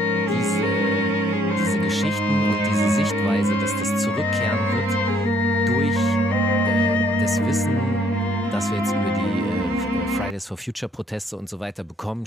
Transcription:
0.00 4.12 G#2 medium
0.00 0.93 F3 medium
0.00 2.05 C#4 medium
0.00 0.28 A#4 medium
0.27 0.64 G#4 medium
0.62 1.34 A#4 medium
0.97 2.00 F3 medium
1.32 1.52 G#4 medium
1.51 1.68 C5 medium
1.67 2.04 A#4 medium
2.02 4.12 G#3 medium
2.02 3.11 D#4 medium
2.02 2.75 C5 medium
2.73 3.11 C#5 medium
3.09 4.16 C#4 medium
3.09 3.45 A#4 medium
3.45 3.82 C5 medium
3.81 4.19 C#5 medium
4.16 8.45 G2 medium
4.16 6.33 A#3 medium
4.16 5.25 C4 medium
4.16 4.54 D#5 medium
4.53 4.74 C#5 medium
4.72 4.89 A#4 medium
4.89 5.09 C5 medium
5.08 5.27 G#4 medium
5.24 7.39 A#3 medium
5.24 5.97 A#4 medium
5.96 6.33 C#5 medium
6.31 6.68 C4 medium
6.31 7.42 D#5 medium
6.67 7.02 A#3 medium
7.02 8.51 A#3 medium
7.40 8.47 A#3 medium
7.40 7.78 D#4 medium
7.77 8.13 C#4 medium
8.12 9.24 F4 medium
8.49 9.60 G#2 medium
8.49 8.88 G#3 medium
8.49 10.30 C4 medium
8.87 9.25 C4 medium
9.22 10.30 A#3 medium
9.22 9.60 D#4 medium
9.59 10.30 C2 soft
9.59 10.30 C4 medium

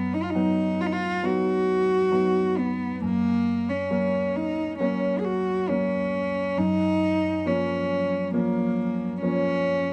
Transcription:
0.00 2.99 F#2 medium
0.00 0.16 B3 medium
0.14 0.25 D#4 medium
0.23 0.31 F4 medium
0.30 0.83 D#4 medium
0.35 1.22 F#3 soft
0.35 1.22 B3 soft
0.35 1.22 D#4 soft
0.81 0.88 F4 medium
0.86 0.94 D#4 medium
0.93 1.27 F4 medium
1.23 2.10 F#3 soft
1.23 2.11 B3 soft
1.23 2.10 D#4 soft
1.23 2.60 F#4 medium
2.11 2.99 F#3 soft
2.11 2.99 B3 soft
2.11 2.99 D#4 soft
2.58 3.03 B3 medium
3.02 6.53 F#2 medium
3.02 3.71 A#3 medium
3.69 4.37 C#4 medium
3.90 4.77 F#3 soft
3.90 4.77 A#3 soft
3.90 4.77 C#4 soft
4.36 4.78 D#4 medium
4.79 5.66 F#3 soft
4.79 5.66 A#3 soft
4.79 5.20 C#4 medium
4.79 5.66 C#4 soft
5.19 5.26 G#4 medium
5.25 5.71 F#4 medium
5.69 6.55 F#3 soft
5.69 6.55 A#3 soft
5.69 6.60 C#4 medium
5.69 6.55 C#4 soft
6.58 9.92 F#2 medium
6.58 7.48 D#4 medium
7.45 8.31 F3 soft
7.45 8.31 A#3 soft
7.45 8.31 C#4 soft
7.45 8.34 C#4 medium
8.33 9.19 F3 soft
8.33 9.19 A#3 soft
8.33 9.19 A#3 medium
8.33 9.19 C#4 soft
9.22 9.92 F3 soft
9.22 9.92 A#3 soft
9.22 9.92 C#4 medium
9.22 9.92 C#4 soft

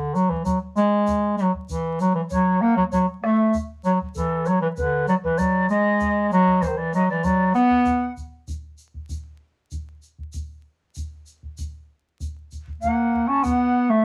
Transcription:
0.00 0.16 D3 medium
0.15 0.31 F#3 medium
0.15 shaker medium
0.30 0.44 E3 medium
0.30 bombo low medium
0.44 0.59 F#3 medium
0.44 bombo low medium
0.44 shaker medium
0.76 1.34 G#3 loud
0.76 shaker medium
1.07 bombo low medium
1.07 shaker medium
1.37 1.51 F#3 medium
1.37 shaker medium
1.54 bombo low soft
1.69 1.98 E3 medium
1.69 bombo low medium
1.69 shaker medium
2.00 2.14 F#3 medium
2.00 shaker medium
2.15 2.22 E3 medium
2.30 2.63 F#3 medium
2.30 2.64 C#5 medium
2.30 bombo low medium
2.30 shaker medium
2.61 2.76 A#3 loud
2.61 2.77 F#5 medium
2.77 2.84 F#3 medium
2.77 2.84 C#5 medium
2.77 bombo low medium
2.91 3.07 F#3 medium
2.91 2.98 C#5 medium
2.91 bombo low medium
2.91 shaker medium
3.23 3.55 A3 medium
3.23 3.55 E5 medium
3.23 bombo rim medium
3.53 bombo low medium
3.53 shaker medium
3.84 3.99 F#3 medium
3.84 3.92 C#5 medium
3.84 shaker medium
4.01 bombo low medium
4.15 4.49 E3 medium
4.15 4.47 A4 medium
4.15 bombo low medium
4.15 shaker medium
4.46 4.61 F#3 medium
4.46 4.61 C#5 medium
4.46 shaker medium
4.61 4.68 E3 medium
4.61 4.67 B4 medium
4.76 5.05 D3 medium
4.76 5.06 B4 medium
4.76 bombo low medium
4.76 shaker medium
5.08 5.15 F#3 medium
5.08 5.15 D5 medium
5.08 shaker medium
5.24 5.40 E3 medium
5.24 5.39 B4 medium
5.24 bombo low medium
5.38 5.69 F#3 medium
5.38 5.69 D5 medium
5.38 bombo low medium
5.38 shaker loud
5.69 6.27 G#3 loud
5.69 6.27 D#5 loud
5.69 shaker medium
6.00 bombo low medium
6.00 shaker medium
6.32 6.64 F#3 loud
6.32 6.64 D#5 medium
6.32 shaker medium
6.47 bombo low soft
6.62 6.70 E3 medium
6.62 6.69 C5 medium
6.62 bombo low medium
6.62 shaker medium
6.69 6.79 D#3 medium
6.69 6.79 C5 medium
6.77 6.93 E3 medium
6.77 6.94 D5 medium
6.93 7.08 F#3 medium
6.93 7.08 D#5 medium
6.93 shaker medium
7.10 7.26 E3 medium
7.10 7.24 D5 medium
7.24 7.54 F#3 medium
7.24 7.53 D5 medium
7.24 bombo low medium
7.24 shaker medium
7.54 8.12 B3 loud
7.54 8.12 F#5 medium
7.54 shaker medium
7.70 bombo low medium
7.85 bombo low medium
7.85 shaker medium
8.17 bombo low medium
8.17 shaker medium
8.48 bombo low medium
8.48 shaker medium
8.78 shaker medium
8.94 bombo low soft
9.09 bombo low medium
9.09 shaker medium
9.71 bombo low medium
9.71 shaker medium
10.02 shaker medium
10.19 bombo low soft
10.33 bombo low medium
10.33 shaker medium
10.95 bombo low medium
10.95 shaker medium
11.26 shaker medium
11.43 bombo low soft
11.58 bombo low medium
11.58 shaker medium
12.20 bombo low medium
12.20 shaker medium
12.51 bombo low soft
12.51 shaker medium
12.68 bombo low medium
12.81 13.29 A#3 medium
12.81 13.30 F#5 medium
12.81 bombo low medium
12.81 shaker medium
13.14 bombo low soft
13.28 13.45 C#4 medium
13.28 13.45 A5 medium
13.43 13.91 B3 loud
13.43 13.92 F#5 medium
13.43 bombo low medium
13.43 shaker loud
13.90 14.04 A3 loud
13.90 14.04 E5 medium

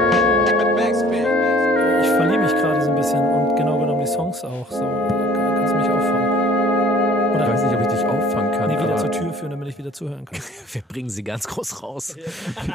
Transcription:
0.00 4.20 F2 soft
0.00 0.32 A#3 soft
0.00 0.92 F4 medium
0.00 0.91 C#5 medium
0.00 0.87 F5 soft
0.31 0.76 G#3 soft
0.77 1.28 A#3 soft
1.24 2.48 C4 soft
1.24 2.89 D#4 soft
1.24 1.77 C5 medium
1.24 2.82 F5 soft
1.76 2.32 A#4 soft
2.30 2.86 C#5 medium
2.86 4.20 A#3 soft
2.86 4.25 C#4 soft
2.86 4.21 F5 soft
4.71 9.19 F2 soft
4.71 9.19 G#3 soft
4.71 9.20 C4 soft
4.71 9.19 G#4 soft
4.71 9.18 F5 soft

